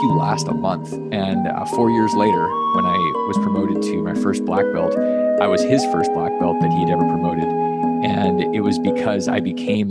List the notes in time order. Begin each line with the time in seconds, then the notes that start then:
Already playing: A#3 A#5
0.10 D#3
0.32 G4
0.50 A#3
0.92 G4
1.32 A#3 G5
1.56 G#5
1.72 G4 A#5
2.13 A#3
2.33 A#4
2.52 C#6
2.74 A#3
3.14 A#4 B5
3.36 G#3
3.56 D#4
3.75 G#4
4.16 B3
4.55 B4
4.77 C#5
4.96 B3 D#5
5.38 G#4
5.60 B3
5.78 G5
6.01 G#4
6.20 G5
6.31 G#5
6.40 B3
6.61 E3
6.82 G#4
7.01 B3
7.42 G#4
7.83 B3
8.24 G#4
8.66 B3
8.87 B4
9.27 B3
9.67 B4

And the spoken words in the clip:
you last a month. And uh, four years later, when I was promoted to my first black belt, I was his first black belt that he had ever promoted. And it was because I became